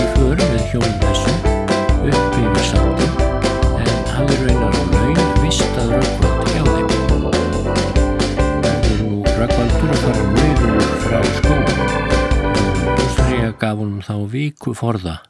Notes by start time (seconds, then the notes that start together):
Already playing: F4 A4 E5
0.15 B1 F3 A3 D4, kick, closed hi-hat
0.39 C2 F4 A4 D5, snare, clap, closed hi-hat
0.58 F#1 E5, closed hi-hat
0.82 F5, snare, clap, closed hi-hat
1.00 G1 G2 E3 G3 C4 E4 G4 C5, kick, closed hi-hat
1.26 snare, clap, closed hi-hat
1.43 G2 E4 G4 A4, kick, closed hi-hat
1.68 E4 G4 C5, snare, clap, closed hi-hat
1.88 G1 G2 D3 G3 B3, kick, closed hi-hat
2.12 B1 D4 G4 B4, snare, clap, closed hi-hat
2.32 B1 B3 G4, closed hi-hat
2.43 D4 G4 B4
2.56 F3 D4, snare, clap, closed hi-hat
2.74 C2 C3 E3 G3 C4 E4 G4 A4 C5, kick, closed hi-hat
2.99 C4 E4 G4, snare, clap, closed hi-hat
3.19 G1 E4 G4 D5, kick, closed hi-hat
3.43 E4 G4 C5, snare, clap, closed hi-hat
3.61 E1 G3 D4, kick, closed hi-hat
3.85 A1 E3 G3 C4 E4 G4 C5, snare, clap, closed hi-hat
4.05 A#1, closed hi-hat
4.17 E4 G4 D5
4.29 E4, snare, clap, closed hi-hat
4.47 B1 B2 D3 G3 B3 D4 G4 A#4, kick, closed hi-hat
4.55 B4
4.73 snare, clap, closed hi-hat
4.91 D2 D4 G4 B4, kick, closed hi-hat
5.16 D4 G4 B4, snare, clap, closed hi-hat
5.35 B1 G3 B3 D4, kick, closed hi-hat
5.58 G1 D4 G4 A4, snare, clap, closed hi-hat
5.79 G#1, closed hi-hat
5.90 D4 G4 D5
6.02 snare, clap, closed hi-hat
6.22 A1 A2 E3 A3 C4 E4 G4 A4 C5, kick, closed hi-hat
6.46 A3 C4 E4, snare, clap, closed hi-hat
6.65 B1 E4 A4 B4, kick, closed hi-hat
6.90 C2 E4 A4 C5, snare, clap, closed hi-hat
7.03 C#4
7.08 D2 D3 E3 F#3 A3 C4 D4, kick, closed hi-hat
7.33 E2 G#3 A3 C4 D4 F#4 C5, snare, clap, closed hi-hat
7.43 A3
7.52 F#1, closed hi-hat
7.64 A3 C4 D4 F#4 B4
7.76 G3 C4, snare, clap, closed hi-hat
7.94 G1 G2 D3 G3 C4 D4 G4 C5, kick, closed hi-hat
8.20 snare, clap, closed hi-hat
8.37 D2 D4 G4 C5, kick, closed hi-hat
8.62 D3 G3 B3 D4 G4 D5, snare, clap, closed hi-hat
8.83 G1 D3 G3 B3, kick, snare, crash
9.24 G1 D4 G4 D5, kick, snare
9.48 G1 D4 G4 D5, kick, snare, crash
9.67 A1 A2 E3 A3 C4 E4 A4, kick, closed hi-hat
9.71 C4 B4
9.94 B1, snare, clap, closed hi-hat
10.02 C4 E4 A4
10.13 C2 C5, closed hi-hat
10.36 C4 E4 G4 D5, kick, snare, clap, closed hi-hat
10.56 D2 D3 E3 F#3 C4 A4 C5 E5, kick, closed hi-hat
10.68 A3 C4 D4 E4 C5
10.75 F#4
10.81 snare, clap, closed hi-hat
10.99 F#1 A4 C5 F#5, closed hi-hat
11.12 A3 C4 D4 F#4 D5
11.24 snare, clap, closed hi-hat
11.43 G1 G2 D3 G3 C4 D4 G4 C5 D5 G5, kick, closed hi-hat
11.67 C2, snare, clap, closed hi-hat
11.77 D4 G4 B4
11.87 A1 A5, closed hi-hat
12.10 D4 G4 B4 C5 D5 G5, kick, snare, clap, closed hi-hat
12.30 G1 G2 D3 G3 B3, kick, closed hi-hat
12.43 D4 G4 B4
12.55 F1, snare, clap, closed hi-hat
12.74 B1, closed hi-hat
12.85 D4 G4 B4
12.98 snare, clap, closed hi-hat
13.18 C2 G3 A3 C4 E4 G4 A4 C5, kick, clap, splash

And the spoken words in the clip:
í för með hjónum þessum upp yfir sandin en hafði raunar á laun vistað rökkvald hjá þeim. Verður nú rökkvaldur að fara nauður frá skóum. Þórun húsfreyja gaf honum þá viku forða